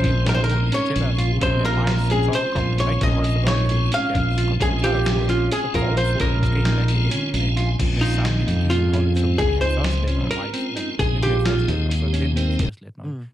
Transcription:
Already playing: fingered electric bass A#1, flugelhorn C5, hollow-body jazz guitar C5
0.04 tonewheel organ G#3 C4 C#4 F4, kick, snare, closed hi-hat
0.26 clean electric guitar D#4, hollow-body jazz guitar A#4, flugelhorn A#4, snare, closed hi-hat
0.34 hollow-body jazz guitar C5, flugelhorn C5
0.44 hollow-body jazz guitar A#4, flugelhorn A#4
0.49 tonewheel organ G#3 C4 C#4 D#4, closed hi-hat
0.72 clean electric guitar C#4, hollow-body jazz guitar C#5, flugelhorn C#5, closed hi-hat
0.95 fingered electric bass A#1, tonewheel organ G#3 C4 C#4 F4, closed hi-hat
1.18 clean electric guitar F4, closed hi-hat
1.41 fingered electric bass A#1, tonewheel organ G#3 C4 C#4 G4, clean electric guitar C#4, hollow-body jazz guitar C5, flugelhorn C5, kick, closed hi-hat
1.64 clean electric guitar F4, hollow-body jazz guitar A#4, flugelhorn A#4, snare, closed hi-hat
1.85 tonewheel organ G#3 C4 C#4 F4, snare, closed hi-hat
2.10 clean electric guitar C#4, hollow-body jazz guitar G#4, flugelhorn G#4, closed hi-hat
2.32 tonewheel organ G#3 C4 C#4 F4, hollow-body jazz guitar C5, flugelhorn C5, closed hi-hat
2.55 fingered electric bass A#1, clean electric guitar F4, kick, snare, closed hi-hat
2.77 tonewheel organ G#3 C4 C#4 F4, flugelhorn C#5, hollow-body jazz guitar C#5, closed hi-hat
3.01 fingered electric bass A#1, clean electric guitar C#4, hollow-body jazz guitar D#5, flugelhorn D#5, kick, closed hi-hat
3.23 tonewheel organ G#3 C4 C#4 F4, closed hi-hat
3.47 clean electric guitar D#4, hollow-body jazz guitar C#5, flugelhorn C#5, snare, closed hi-hat
3.69 tonewheel organ G#3 C4 C#4 F4, closed hi-hat
3.92 clean electric guitar C#4, hollow-body jazz guitar F5, flugelhorn F5, closed hi-hat
4.14 fingered electric bass A#1, tonewheel organ G#3 C4 C#4 F4, kick, closed hi-hat
4.38 clean electric guitar F4, closed hi-hat
4.60 fingered electric bass A#1, tonewheel organ G#3 C4 C#4 F4, clean electric guitar C#4, hollow-body jazz guitar G#4, flugelhorn G#4, kick, closed hi-hat
4.83 clean electric guitar F4, hollow-body jazz guitar G4, flugelhorn G4, closed hi-hat
5.05 tonewheel organ G#3 C4 C#4 F4, snare, closed hi-hat
5.29 clean electric guitar C#4, hollow-body jazz guitar F4, flugelhorn F4, snare, closed hi-hat
5.52 tonewheel organ G#3 C4 C#4 F4, hollow-body jazz guitar G#4, flugelhorn G#4, closed hi-hat
5.74 fingered electric bass A#1, clean electric guitar F4, hollow-body jazz guitar A#4, flugelhorn A#4, kick, closed hi-hat
5.97 tonewheel organ G#3 C4 C#4 F4, hollow-body jazz guitar C5, flugelhorn C5, closed hi-hat
6.20 fingered electric bass A#1, clean electric guitar C#4, hollow-body jazz guitar A#4, flugelhorn A#4, kick, closed hi-hat
6.43 tonewheel organ G#3 C4 C#4 F4, kick, closed hi-hat
6.65 clean electric guitar D#4, snare, closed hi-hat
6.88 tonewheel organ G#3 C4 C#4 F4, closed hi-hat
7.11 clean electric guitar C#4, closed hi-hat
7.34 fingered electric bass A#1, tonewheel organ G#3 C4 C#4 F4 F5, closed hi-hat
7.56 clean electric guitar F4, tonewheel organ G#5, snare, closed hi-hat
7.79 fingered electric bass A#1, tonewheel organ G#3 C4 C#4 F4, kick, closed hi-hat, crash
8.01 hollow-body jazz guitar D#4, clean electric guitar F4, closed hi-hat
8.25 tonewheel organ G#3 C4 C#4 F4, snare, closed hi-hat
8.47 fingered electric bass F2, clean electric guitar D#4, closed hi-hat
8.70 tonewheel organ G#3 C4 C#4 G#4, hollow-body jazz guitar F4, closed hi-hat
8.93 clean electric guitar C#4, closed hi-hat
9.16 tonewheel organ G#3 C4 C#4 F4, clean electric guitar C4, closed hi-hat
9.38 fingered electric bass C#2, hollow-body jazz guitar G#4, kick, closed hi-hat
9.61 tonewheel organ G#3 C4 C#4 F4, clean electric guitar D#4, hollow-body jazz guitar C5, closed hi-hat
9.84 snare, closed hi-hat
10.07 tonewheel organ G#3 C4 C#4 F4, clean electric guitar C#4, closed hi-hat
10.31 hollow-body jazz guitar A#4, closed hi-hat
10.53 tonewheel organ G#3 C4 C#4 F4, clean electric guitar C4, closed hi-hat
10.76 clean electric guitar D#4, closed hi-hat
10.99 fingered electric bass A#1, tonewheel organ G#3 C4 D#4 G#4, hollow-body jazz guitar G#4, kick, closed hi-hat
11.22 clean electric guitar F4, hollow-body jazz guitar G4, closed hi-hat
11.45 tonewheel organ G#3 C4 D#4 G#4, hollow-body jazz guitar F4, snare, closed hi-hat
11.68 fingered electric bass D#2, clean electric guitar D#4, closed hi-hat
11.90 tonewheel organ G#3 C4 D#4 G4, closed hi-hat
12.13 clean electric guitar C#4, closed hi-hat
12.36 tonewheel organ G#3 C4 D#4 A#4, clean electric guitar C4, closed hi-hat
12.59 fingered electric bass C2, kick, closed hi-hat

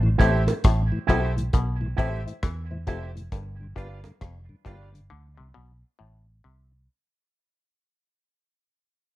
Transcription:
Already playing: fingered electric bass A1
0.03 tonewheel organ A2 E3
0.18 fingered electric bass A1, clav A2, tonewheel organ A3 C4 G4, clean electric guitar E4 G4 C5, upright piano G4 A4 C5 E5, kick, closed hi-hat
0.46 tonewheel organ A2 E3, closed hi-hat, high bongo
0.64 fingered electric bass A1, clav A2, kick, cross-stick, closed hi-hat
0.92 tonewheel organ A2 E3
1.07 fingered electric bass B1, clav B2, tonewheel organ A3 C4 G4, clean electric guitar E4 G4 C5, upright piano G4 A4 C5 E5, kick, closed hi-hat, high bongo, low bongo
1.36 tonewheel organ A2 E3, muted clean electric guitar stroke, closed hi-hat
1.53 fingered electric bass B1, clav B2, kick, closed hi-hat, high bongo
1.81 tonewheel organ A2 E3
1.97 fingered electric bass A1, clav A2, tonewheel organ A3 C4 G4, clean electric guitar E4 G4 C5, upright piano G4 A4 C5 E5, kick, closed hi-hat
2.26 tonewheel organ A2 E3, upright piano C5 E5, closed hi-hat
2.43 fingered electric bass E2, clav E3, kick, cross-stick, closed hi-hat, high bongo
2.71 tonewheel organ A2 E3, upright piano C5 E5
2.87 fingered electric bass F1, clav F2, tonewheel organ A3 C4 G4, clean electric guitar E4 G4 C5, upright piano G4 A4 C5 E5, kick, closed hi-hat, low bongo
3.16 tonewheel organ A2 E3, closed hi-hat
3.32 fingered electric bass G1, clav G2, kick, closed hi-hat, high bongo
3.61 tonewheel organ G2 D3
3.76 fingered electric bass G1, clav G2, tonewheel organ G3 B3 F4, clean electric guitar D4 F4 B4, upright piano G4 B4 D5 F5, kick, closed hi-hat
4.04 tonewheel organ G2 D3, closed hi-hat, high bongo
4.21 fingered electric bass F1, clav F2, kick, cross-stick, closed hi-hat
4.49 tonewheel organ G2 D3
4.65 fingered electric bass G1, clav G2, tonewheel organ G3 B3 F4, clean electric guitar D4 F4 B4, upright piano G4 B4 D5 F5, kick, closed hi-hat, high bongo, low bongo
4.93 tonewheel organ G2 D3, muted clean electric guitar stroke, closed hi-hat
5.10 fingered electric bass D2, clav D3
5.37 fingered electric bass C2, clav C3
5.54 fingered electric bass B1, clav B2
5.99 fingered electric bass A1, clav A2
6.44 fingered electric bass C2, clav C3

